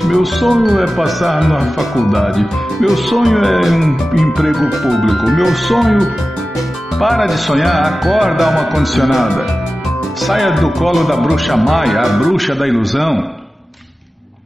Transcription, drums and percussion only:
0.13 closed hi-hat medium
0.32 kick medium
0.32 snare soft
0.32 closed hi-hat medium
0.50 closed hi-hat medium
0.68 kick medium
0.68 closed hi-hat medium
0.87 snare soft
0.87 closed hi-hat medium
1.06 snare medium
1.06 closed hi-hat medium
1.23 closed hi-hat medium
1.42 kick medium
1.42 closed hi-hat medium
1.60 kick medium
1.60 closed hi-hat medium
1.78 snare loud
1.78 closed hi-hat medium
1.96 closed hi-hat soft
2.15 kick medium
2.15 closed hi-hat medium
2.33 closed hi-hat soft
2.51 kick medium
2.51 closed hi-hat medium
2.69 snare soft
2.69 closed hi-hat medium
2.87 snare loud
2.87 closed hi-hat medium
3.06 closed hi-hat medium
3.25 kick medium
3.25 closed hi-hat medium
3.44 kick medium
3.44 closed hi-hat medium
3.63 snare medium
3.63 closed hi-hat medium
3.81 closed hi-hat medium
3.99 kick medium
3.99 closed hi-hat medium
4.17 closed hi-hat medium
4.36 kick medium
4.36 closed hi-hat medium
4.53 closed hi-hat soft
4.71 snare medium
4.71 closed hi-hat medium
4.90 closed hi-hat medium
5.08 kick medium
5.08 closed hi-hat medium
5.26 kick medium
5.26 closed hi-hat soft
5.44 snare loud
5.44 closed hi-hat medium
5.63 closed hi-hat soft
5.81 kick medium
5.81 closed hi-hat medium
6.00 closed hi-hat medium
6.18 kick medium
6.18 closed hi-hat medium
6.36 closed hi-hat medium
6.55 snare medium
6.55 closed hi-hat medium
6.74 closed hi-hat medium
6.91 kick loud
6.91 closed hi-hat medium
7.10 kick medium
7.10 closed hi-hat medium
7.28 snare medium
7.28 closed hi-hat medium
7.47 closed hi-hat medium
7.65 kick medium
7.65 snare soft
7.65 closed hi-hat medium
7.84 snare soft
7.84 closed hi-hat medium
8.02 kick medium
8.02 closed hi-hat medium
8.21 closed hi-hat medium
8.39 snare medium
8.39 closed hi-hat medium
8.57 closed hi-hat medium
8.75 kick loud
8.75 closed hi-hat medium
8.93 kick medium
8.93 snare soft
8.93 closed hi-hat soft
9.12 snare loud
9.12 closed hi-hat medium
9.30 closed hi-hat medium
9.48 kick loud
9.48 closed hi-hat medium
9.66 closed hi-hat medium
9.84 kick medium
9.84 closed hi-hat medium
10.03 snare soft
10.03 closed hi-hat medium
10.21 snare loud
10.21 closed hi-hat medium
10.39 closed hi-hat medium
10.56 kick loud
10.56 closed hi-hat medium
10.75 kick medium
10.75 closed hi-hat medium
10.94 snare loud
10.94 closed hi-hat medium
11.12 closed hi-hat medium
11.30 kick loud
11.30 closed hi-hat medium
11.49 closed hi-hat medium
11.67 kick medium
11.67 closed hi-hat medium
11.85 snare soft
11.85 closed hi-hat soft
12.03 snare medium
12.03 closed hi-hat medium
12.22 closed hi-hat medium

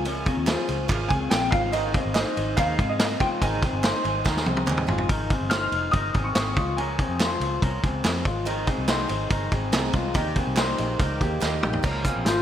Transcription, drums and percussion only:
0.05 ride medium
0.26 kick medium
0.26 ride medium
0.47 snare loud
0.47 clap loud
0.47 ride medium
0.69 ride medium
0.89 kick loud
0.89 clap medium
0.89 ride medium
1.10 kick medium
1.10 ride medium
1.31 snare loud
1.31 clap medium
1.31 ride medium
1.52 kick loud
1.52 ride medium
1.73 ride medium
1.94 kick loud
1.94 ride medium
2.15 snare loud
2.15 clap medium
2.15 ride medium
2.37 ride medium
2.58 kick medium
2.58 clap medium
2.58 ride medium
2.79 kick loud
2.79 ride medium
2.99 snare loud
2.99 clap medium
2.99 ride medium
3.20 kick loud
3.20 ride medium
3.42 kick loud
3.42 ride medium
3.62 kick loud
3.62 ride medium
3.84 snare loud
3.84 clap loud
3.84 ride medium
4.05 ride medium
4.26 kick loud
4.26 snare medium
4.26 clap medium
4.37 snare medium
4.46 high tom medium
4.57 high tom medium
4.67 clap medium
4.67 mid tom medium
4.77 mid tom medium
4.88 floor tom loud
4.98 floor tom medium
5.09 kick loud
5.09 ride medium
5.30 kick loud
5.30 ride medium
5.51 snare loud
5.51 clap medium
5.51 ride medium
5.72 ride medium
5.93 kick loud
5.93 ride medium
6.14 kick loud
6.14 ride medium
6.35 snare loud
6.35 clap medium
6.35 ride medium
6.56 kick loud
6.56 ride medium
6.78 ride medium
6.99 kick loud
6.99 ride medium
7.20 snare loud
7.20 clap medium
7.20 ride medium
7.41 ride medium
7.62 kick medium
7.62 ride medium
7.84 kick medium
7.84 ride medium
8.04 snare loud
8.04 clap medium
8.04 ride medium
8.25 kick loud
8.25 ride medium
8.47 ride medium
8.67 kick medium
8.67 ride medium
8.88 snare loud
8.88 clap medium
8.88 ride medium
9.09 ride medium
9.30 kick medium
9.30 ride medium
9.52 kick medium
9.52 ride medium
9.73 snare loud
9.73 clap medium
9.73 ride medium
9.93 kick loud
9.93 ride medium
10.15 kick loud
10.15 ride medium
10.36 kick medium
10.36 ride medium
10.56 snare loud
10.56 clap medium
10.56 ride medium
10.78 ride medium
10.99 kick medium
10.99 ride medium
11.21 kick medium
11.21 ride medium
11.42 snare medium
11.42 clap loud
11.63 mid tom medium
11.73 floor tom medium
11.84 kick medium
11.84 crash medium
12.04 kick medium
12.04 closed hi-hat medium
12.26 snare loud
12.26 closed hi-hat medium

